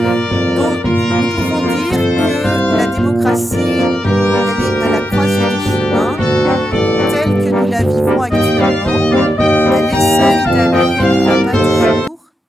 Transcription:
Already playing: A#2 A#4 D5
0.03 F3 A#3 F4, snare
0.31 F2, concert bass drum, snare
0.56 F3 A#3 F4, snare
0.71 snare
0.83 A#2 F4 A#4, concert bass drum, snare
1.10 F3 A#3 F4, snare
1.25 snare
1.38 F2, concert bass drum, snare
1.63 F3 A#3 F4, snare
1.78 snare
1.90 F2 A4 C5, concert bass drum, snare, crash
2.17 F3 A3 D#4, snare
2.44 C2 C5 F5, concert bass drum, snare
2.70 F3 A3 D#4, snare
2.84 snare
2.97 A#2, concert bass drum, snare
3.24 F3 A#3 D4, snare
3.37 snare
3.51 F2 A#4 D5, concert bass drum, snare
3.78 F3 A#3 D4, snare
3.91 snare
4.04 G2 G4 A#4, concert bass drum, snare, crash
4.30 G3 A#3 D4, snare
4.58 D2, concert bass drum, snare
4.84 G3 A#3 D4, snare
4.99 snare
5.11 G2 D4 G4, concert bass drum, snare
5.38 G3 A#3 D4, snare
5.52 snare
5.65 D2, concert bass drum, snare
5.91 G3 A#3 D4, snare
6.06 snare
6.18 D2 F#4 A4, concert bass drum, snare, crash
6.44 F#3 C4 D4, snare
6.71 A1 A4 D5, concert bass drum, snare
6.98 F#3 C4 D4, snare
7.12 snare
7.25 G2, concert bass drum, snare
7.52 G3 A#3 D4
7.78 D2, concert bass drum, snare
8.05 G3 A#3 D4
8.31 D#2 D#5 G5, concert bass drum, snare, crash
8.58 G3 C4 D5 F5, snare
8.84 D#2 C5 D#5, concert bass drum, snare
9.11 G3 C4 D5 F5, snare
9.26 snare
9.37 D#2 D#5 G5, concert bass drum, snare
9.65 G3 C4, snare
9.79 snare
9.92 D#2 G5 A#5, concert bass drum, snare
10.18 G3 C4, snare
10.33 snare
10.45 F2 F5 A5, concert bass drum, snare, crash
10.72 F3 C4 F4 D#5 G5, snare
10.99 C2 C5 F5, concert bass drum, snare
11.25 F3 C4 F4 A#4 D5, snare
11.40 snare
11.52 D#2 A4 C5, concert bass drum, snare
11.79 F3 A3 F4, snare
11.93 snare

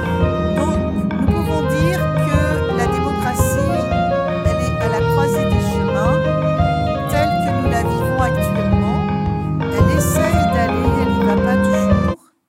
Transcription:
Already playing: A#1 F2 C5
0.02 F3 A#3 D4 A#4 A#5, bodhran
0.20 F1 F2 D#5, bodhran
0.38 F3 G#3 D#4, bodhran
0.55 F3 G#3 D#4, bodhran
0.67 bodhran
0.72 C2, bodhran
0.91 F3 G#3 D#4, bodhran
1.09 F3 G#3 D#4, bodhran
1.19 bodhran
1.26 G#2 G#4 G#5, bodhran
1.37 bodhran
1.43 D#3 A#4
1.62 C4 C5
1.79 D#3 C5 C6, bodhran
1.97 D#4 D#5, bodhran
2.14 D#3 D#5, bodhran
2.32 F2 C5 C6, bodhran
2.43 bodhran
2.50 C3 A#4 A#5
2.68 F3 G4 G5
2.81 A#5
2.85 C3 G#4 G#5, bodhran
3.05 G#3, bodhran
3.22 C3, bodhran
3.30 bodhran
3.38 A#2 C5 C6, bodhran
3.49 bodhran
3.57 F3 C#5
3.68 F5
3.74 A#3 D#5
3.91 F3 F5, bodhran
4.11 C#4 C#5, bodhran
4.26 F3 D#5, bodhran
4.36 bodhran
4.44 D#2 D#5, bodhran
4.55 bodhran
4.63 A#2
4.80 D#3 A#4 A#5, bodhran
4.97 A#2 A#4 A#5, bodhran
5.17 G3, bodhran
5.34 A#2 D#5, bodhran
5.43 bodhran
5.51 G#2 G#4 G#5, bodhran
5.62 bodhran
5.71 D#3 A#4 A#5
5.88 C4 C5 C6
6.04 D#3 C5 C6, bodhran
6.24 D#4 D#5, bodhran
6.41 D#3 D#5, bodhran
6.51 bodhran
6.58 C#2 F5, bodhran
6.69 bodhran
6.78 G#2
6.86 D#5
6.94 C#3 C#5
7.05 G5
7.11 G#2 F5, bodhran
7.30 F3, bodhran
7.47 G#2 C#5, bodhran
7.57 bodhran
7.64 D#2 G#4 G#5, bodhran
7.75 bodhran
7.83 A#2 A#4 A#5
8.00 D#3 C5
8.18 A#2 C5 C6, bodhran
8.36 G3 D#5, bodhran
8.54 A#2 D#5, bodhran
8.64 bodhran
8.71 G#2 G#4 G#5, bodhran
8.90 D#3
9.07 C4, bodhran
9.25 D#3, bodhran
9.44 D#4, bodhran
9.60 D#3 A#4 A#5, bodhran
9.72 bodhran
9.78 F1 F2 C5 C6, bodhran
9.96 D5, bodhran
10.13 F3 G#3 C4 D#5, bodhran
10.24 bodhran
10.31 F3 G#3 C4 F5, bodhran
10.49 C5, bodhran
10.68 G#4 G#5, bodhran
10.78 bodhran
10.84 G1 G2 A#4 A#5, bodhran
10.96 C5
11.02 A#4 A#5, bodhran
11.20 G3 A#3 D4 A#4 A#5, bodhran
11.30 bodhran
11.37 G3 A#3 D4 C5 C6, bodhran
11.57 bodhran
11.73 D#5, bodhran
11.82 bodhran
11.90 F1 F2 D5, bodhran
12.08 C5 C6, bodhran

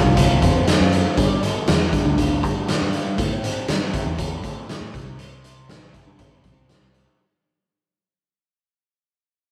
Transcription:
Already playing: F3 A3 C4 F4
0.04 C2
0.17 A3, kick, closed hi-hat
0.42 F2 C4, kick, closed hi-hat
0.67 F4, snare, closed hi-hat
0.80 F#2, snare
0.92 A3, closed hi-hat
1.17 G2 G3, kick, closed hi-hat
1.42 A3, closed hi-hat
1.67 E2 G3, snare, closed hi-hat
1.93 D4, kick, closed hi-hat
2.05 D2
2.18 G3, kick, closed hi-hat
2.43 G2 A3, kick, closed hi-hat
2.68 D4, snare, closed hi-hat
2.81 G2
2.93 G3, closed hi-hat
3.18 A2, kick, closed hi-hat
3.43 C4, closed hi-hat
3.68 G2 A3, snare, closed hi-hat
3.94 E4, kick, closed hi-hat
4.06 E2
4.18 A3, kick, closed hi-hat
4.44 A2 C4, kick, closed hi-hat
4.69 E4, snare, closed hi-hat
4.81 A2
4.94 C2 C3, kick, closed hi-hat
5.19 C3, closed hi-hat
5.43 C4, closed hi-hat
5.68 A1 G3, snare, closed hi-hat
5.93 E4, kick, closed hi-hat
6.07 G2
6.19 G3, kick, closed hi-hat
6.43 C2 C4, kick, closed hi-hat
6.69 E4, snare, closed hi-hat
6.81 C2
6.94 G3, closed hi-hat

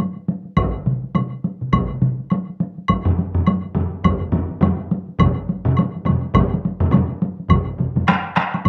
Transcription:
0.16 taiko high
0.28 taiko high
0.45 taiko high
0.57 taiko, taiko high, high woodblock
0.75 taiko high
0.86 taiko mid, taiko high
1.04 taiko high
1.15 taiko mid, taiko high, high woodblock
1.33 taiko high
1.44 taiko high
1.61 taiko mid, taiko high
1.73 taiko, taiko mid, taiko high, high woodblock
1.90 taiko mid
2.02 taiko mid, taiko high
2.20 taiko high
2.30 taiko high, high woodblock
2.49 taiko high
2.60 taiko high
2.78 taiko high
2.88 taiko, taiko high, high woodblock
3.05 taiko low-mid, taiko high
3.19 taiko high
3.35 taiko low-mid, taiko high
3.47 taiko high, high woodblock
3.65 taiko high
3.75 taiko low-mid, taiko high
3.94 taiko high
4.04 taiko, taiko low-mid, taiko high, high woodblock
4.21 taiko low-mid
4.32 taiko low-mid, taiko high
4.51 taiko high
4.61 taiko low-mid, taiko high, high woodblock
4.80 taiko high
4.91 taiko high
5.09 taiko high
5.19 taiko, taiko low-mid, taiko mid, taiko high, high woodblock
5.37 taiko high
5.49 taiko high
5.65 taiko low-mid, taiko mid, taiko high
5.77 taiko high, high woodblock
5.96 taiko high
6.05 taiko low-mid, taiko mid, taiko high, high woodblock
6.25 taiko high
6.34 taiko, taiko low-mid, taiko mid, taiko high, high woodblock
6.54 taiko high
6.65 taiko high
6.80 taiko low-mid, taiko mid, taiko high
6.91 taiko low-mid, taiko mid, taiko high, high woodblock
7.11 taiko high
7.22 taiko high
7.40 taiko high
7.50 taiko, taiko low-mid, taiko mid, taiko high, high woodblock
7.79 taiko low-mid, taiko mid, taiko high
7.96 taiko low-mid, taiko mid, taiko high
8.07 taiko rim, taiko high, high woodblock
8.35 taiko rim, taiko high, high woodblock
8.54 taiko high, high woodblock
8.65 taiko low-mid, taiko mid, taiko high, high woodblock

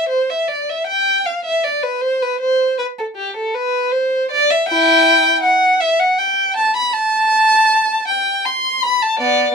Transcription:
Already playing: E5
0.09 C5
0.30 E5
0.48 D5
0.69 E5
0.87 G5
1.26 F5
1.45 E5
1.64 D5
1.83 B4
2.01 C5
2.22 B4
2.40 C5
2.78 B4
2.99 A4
3.16 G4
3.37 A4
3.55 B4
3.92 C5
4.31 D5
4.50 E5
4.69 E4 G5
5.43 F#5
5.80 E5
6.00 F#5
6.19 G5
6.56 A5
6.77 B5
6.94 A5
8.07 G5
8.45 C6
8.83 B5
9.02 A5
9.19 B3 D5

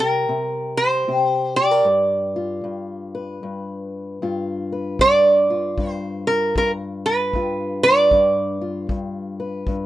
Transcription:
Already playing: C3 G3
0.00 G4 A#4
0.29 C3
0.77 C5
1.08 C3 G4
1.56 G4 D5
1.71 A#4
1.85 G2
2.36 F4
2.64 G2
3.15 B4
3.43 G2
4.22 G2 F4
4.72 B4
4.99 G2 D5, kick
5.50 F4
5.78 G2, kick
5.90 C5
6.27 F4 A#4
6.56 G2 A#4, kick
7.06 B4
7.33 G2 F4, kick
7.83 B4 D5
8.11 G2, kick
8.61 F4
8.89 G2, kick
9.40 B4
9.67 G2, kick

